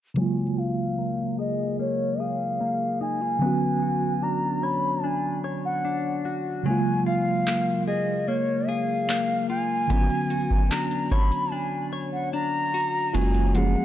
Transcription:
0.14 tine electric piano C#3 F#3 G#3, clean electric guitar F#3, bansuri G#5
0.20 tine electric piano A#3 F4
0.58 clean electric guitar F4, bansuri F5
0.98 clean electric guitar A#3
1.39 clean electric guitar G#4, bansuri D#5
1.79 clean electric guitar A#3, bansuri C#5
2.20 clean electric guitar G#4, bansuri F5
2.60 clean electric guitar A#3
3.01 clean electric guitar D#4, bansuri G#5
3.21 clean electric guitar F4
3.39 tine electric piano D3 F#3 B3, clean electric guitar B3
3.44 tine electric piano C#4 F#4
3.82 clean electric guitar F#4
4.23 clean electric guitar D4, bansuri A#5
4.63 clean electric guitar C#5, bansuri B5
5.04 clean electric guitar D4, bansuri G#5
5.44 clean electric guitar C#5
5.65 bansuri F#5
5.85 clean electric guitar D4
6.25 clean electric guitar F#4
6.63 tine electric piano C#3 F#3 G#3, clean electric guitar F#3, bansuri G#5
6.69 tine electric piano A#3 F4
7.06 clean electric guitar F4, bansuri F5
7.47 clean electric guitar A#3, clap
7.87 clean electric guitar G#4, bansuri D#5
8.28 clean electric guitar A#3, bansuri C#5
8.69 clean electric guitar G#4, bansuri F5
9.09 clean electric guitar A#3, clap
9.49 clean electric guitar F4, bansuri G#5
9.87 tine electric piano D3 F#3 B3, clean electric guitar B3, kick, closed hi-hat
9.93 tine electric piano C#4 F4
10.01 tine electric piano F#4
10.10 closed hi-hat
10.30 clean electric guitar F#4, closed hi-hat
10.51 kick
10.71 clean electric guitar D4, bansuri A#5, clap, closed hi-hat
10.91 closed hi-hat
11.12 clean electric guitar C#5, bansuri B5, kick, closed hi-hat
11.32 closed hi-hat
11.52 clean electric guitar D4, bansuri G#5
11.93 clean electric guitar C#5
12.13 bansuri F#5
12.33 clean electric guitar D4, bansuri A#5
12.74 clean electric guitar F#4
13.14 analog synth bass F#1, clean electric guitar F#3, tine electric piano G#3 A#3 C#4 F4 F#4, ambient pad G#4 G#5 A#5, bansuri G#5, closed hi-hat, crash
13.34 closed hi-hat
13.54 tine electric piano F3 G#3 A#3 C#4 G#4, clean electric guitar F4, bansuri F#5, closed hi-hat

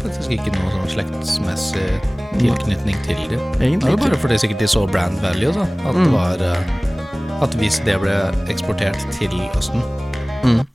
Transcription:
Already playing: fingered electric bass C#2, synth texture D#5 D#6
0.00 cabasa
0.04 twelve-string acoustic guitar F3, cabasa
0.23 twelve-string acoustic guitar C3, cabasa
0.38 twelve-string acoustic guitar G#3, cabasa
0.53 twelve-string acoustic guitar C3, finger snap, cabasa
0.68 twelve-string acoustic guitar C4
0.83 fingered electric bass D#2, twelve-string acoustic guitar C3, cabasa
0.98 twelve-string acoustic guitar F3, cabasa
1.13 twelve-string acoustic guitar C3, cabasa
1.28 twelve-string acoustic guitar G#3
1.43 twelve-string acoustic guitar C3, cabasa
1.58 twelve-string acoustic guitar C4, cabasa
1.73 twelve-string acoustic guitar C3, finger snap, cabasa
1.88 twelve-string acoustic guitar F3, kick
2.03 fingered electric bass C#2, twelve-string acoustic guitar C3, kick, cabasa
2.18 twelve-string acoustic guitar G#3, cabasa
2.33 fingered electric bass C#2, twelve-string acoustic guitar C3, cabasa
2.48 twelve-string acoustic guitar C4, cabasa
2.63 twelve-string acoustic guitar C3, cabasa
2.78 twelve-string acoustic guitar F3, cabasa
2.93 twelve-string acoustic guitar C3, finger snap, cabasa
3.08 twelve-string acoustic guitar G#3
3.23 fingered electric bass D#2, twelve-string acoustic guitar C3, cabasa
3.38 twelve-string acoustic guitar C4, cabasa
3.52 twelve-string acoustic guitar C3, kick, cabasa
3.68 twelve-string acoustic guitar F3
3.83 twelve-string acoustic guitar C3, cabasa
3.98 twelve-string acoustic guitar G#3, finger snap, cabasa
4.13 twelve-string acoustic guitar C3, finger snap, cabasa
4.28 twelve-string acoustic guitar C4
4.43 twelve-string acoustic guitar C3, cabasa
4.58 twelve-string acoustic guitar F3, cabasa
4.73 fingered electric bass D#2, twelve-string acoustic guitar C#3, kick, cabasa
4.88 twelve-string acoustic guitar A#3
5.03 twelve-string acoustic guitar C#3, cabasa
5.06 cabasa
5.09 cabasa
5.11 cabasa
5.14 cabasa
5.16 twelve-string acoustic guitar C#4, cabasa
5.19 cabasa
5.33 twelve-string acoustic guitar C#3, finger snap, cabasa
5.48 twelve-string acoustic guitar G3
5.64 fingered electric bass F2, twelve-string acoustic guitar C#3, cabasa
5.78 twelve-string acoustic guitar A#3, cabasa
5.93 twelve-string acoustic guitar C#3, cabasa
6.08 twelve-string acoustic guitar C#4
6.23 twelve-string acoustic guitar C#3, cabasa
6.38 twelve-string acoustic guitar G3, cabasa
6.53 twelve-string acoustic guitar C#3, finger snap, cabasa
6.68 twelve-string acoustic guitar A#3, kick
6.83 fingered electric bass D#2, twelve-string acoustic guitar C#3, kick, cabasa
6.98 twelve-string acoustic guitar C#4, cabasa
7.13 fingered electric bass D#2, twelve-string acoustic guitar C#3, cabasa
7.29 twelve-string acoustic guitar G3, cabasa
7.39 cabasa
7.43 twelve-string acoustic guitar C#3, cabasa
7.49 cabasa
7.59 twelve-string acoustic guitar A#3, cabasa
7.74 twelve-string acoustic guitar C#3, finger snap, cabasa
7.88 twelve-string acoustic guitar C#4
8.03 fingered electric bass F2, twelve-string acoustic guitar C#3, cabasa
8.18 twelve-string acoustic guitar G3, cabasa
8.33 twelve-string acoustic guitar C#3, kick, cabasa
8.48 twelve-string acoustic guitar A#3
8.63 twelve-string acoustic guitar D#3, cabasa
8.78 twelve-string acoustic guitar G3, finger snap, cabasa
8.93 fingered electric bass C#2, twelve-string acoustic guitar D#4, finger snap, cabasa
9.08 twelve-string acoustic guitar A#3
9.23 fingered electric bass A#1, twelve-string acoustic guitar G3, cabasa
9.38 twelve-string acoustic guitar G3, cabasa
9.40 cabasa
9.42 cabasa
9.45 cabasa
9.47 cabasa
9.50 cabasa
9.53 fingered electric bass C#2, twelve-string acoustic guitar C3, ambient pad G#3 F4 C5, kick, cabasa
9.68 twelve-string acoustic guitar C4
9.83 twelve-string acoustic guitar C3, cabasa
9.98 twelve-string acoustic guitar F3, cabasa
10.13 twelve-string acoustic guitar C3, finger snap, cabasa
10.28 twelve-string acoustic guitar G#3
10.43 fingered electric bass D#2, twelve-string acoustic guitar C3, cabasa
10.58 twelve-string acoustic guitar C4, cabasa

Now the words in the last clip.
faktisk ikke noe sånn slektsmessig tilknytning til dem. Det var bare fordi sikkert de så brand value, da. At det Mm. var eh, At hvis det ble eksportert til Østen, Mm.